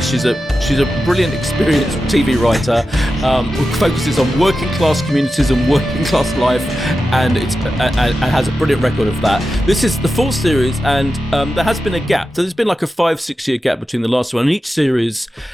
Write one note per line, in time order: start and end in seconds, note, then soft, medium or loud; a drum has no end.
0.00 2.91 D3 medium
0.00 2.90 A3 medium
0.00 2.90 E4 medium
0.00 0.18 C5 medium
0.18 1.98 D5 medium
0.49 kick loud
0.49 open hi-hat medium
0.66 0.79 D1 medium
0.66 0.81 D2 medium
0.66 0.81 A2 medium
0.81 0.95 F1 medium
0.81 0.95 F2 medium
0.81 0.95 C3 medium
0.96 1.24 D1 medium
0.96 1.20 D2 medium
0.96 1.20 A2 medium
1.10 open hi-hat medium
1.26 1.40 D1 medium
1.26 1.40 D2 medium
1.26 1.41 A2 medium
1.41 1.70 D1 medium
1.41 1.71 D2 medium
1.41 1.71 A2 loud
1.41 1.71 D3 loud
1.71 1.86 D#1 medium
1.71 1.85 D#2 medium
1.71 1.86 A#2 medium
1.71 snare loud
1.71 open hi-hat medium
1.86 2.01 D1 medium
1.86 2.00 D2 medium
1.86 2.02 A2 medium
2.01 2.30 D1 medium
2.01 2.31 D2 medium
2.01 2.31 A2 loud
2.01 2.32 D3 loud
2.32 2.61 D1 medium
2.32 2.57 D2 medium
2.32 2.57 A2 medium
2.32 open hi-hat medium
2.93 3.51 D1 medium
2.93 3.54 D2 medium
2.93 3.54 A2 medium
2.93 3.54 D3 medium
2.93 kick loud
2.93 open hi-hat medium
3.53 4.28 D#1 loud
3.53 4.31 D#2 medium
3.53 4.31 A#2 medium
3.53 4.32 D#3 loud
3.53 3.69 G4 medium
3.53 open hi-hat medium
3.71 3.85 A4 medium
3.71 snare soft
3.86 4.00 G4 medium
4.00 4.15 A4 medium
4.15 4.31 C5 medium
4.15 snare loud
4.15 open hi-hat medium
4.31 4.61 D1 medium
4.31 4.57 D2 medium
4.31 4.57 A2 medium
4.31 4.47 A4 medium
4.47 4.63 C5 medium
4.62 4.91 F1 medium
4.62 4.92 F2 medium
4.62 4.93 C3 medium
4.62 4.93 F3 medium
4.62 4.79 D5 medium
4.78 5.09 C5 medium
4.78 open hi-hat medium
5.10 6.94 D5 medium
5.39 5.69 D#1 medium
5.39 5.70 D#2 medium
5.39 5.70 A#2 medium
5.39 5.70 D#3 loud
5.39 kick loud
5.39 open hi-hat medium
5.71 5.86 G#1 medium
5.71 5.85 G#2 medium
5.71 5.87 D#3 medium
5.86 6.02 D1 medium
5.86 6.01 D2 medium
5.86 6.00 A2 loud
6.02 6.32 A1 medium
6.02 6.33 A2 medium
6.02 6.33 E3 medium
6.02 6.34 A3 loud
6.02 open hi-hat medium
6.33 6.64 C2 loud
6.33 6.64 C3 medium
6.33 6.65 G3 medium
6.33 6.65 C4 medium
6.64 6.81 D1 medium
6.64 6.80 D2 medium
6.64 6.81 A2 medium
6.69 snare medium
6.81 7.26 F1 medium
6.81 7.28 F2 medium
6.81 7.28 C3 loud
6.81 7.29 F3 medium
6.98 high tom medium
7.13 high tom medium
7.28 7.60 A1 medium
7.28 7.59 A2 medium
7.28 7.60 E3 medium
7.28 7.60 A3 medium
7.28 mid tom medium
7.59 7.77 D1 medium
7.59 7.75 D2 medium
7.59 7.76 A2 medium
7.59 floor tom medium
7.75 7.93 F1 medium
7.75 7.90 F2 medium
7.75 7.92 C3 medium
7.75 floor tom medium
7.91 11.97 D1 medium
7.91 12.00 D2 medium
7.91 12.01 A2 medium
7.91 kick loud
7.91 crash medium
7.95 12.02 D3 loud
9.24 snare medium
9.40 snare medium
9.54 kick medium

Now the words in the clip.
She's a She's a brilliant, experienced TV writer um, who focuses on working class communities and working class life, and it's uh, and has a brilliant record of that. This is the full series, and um, there has been a gap. So there's been like a five six year gap between the last one. And each series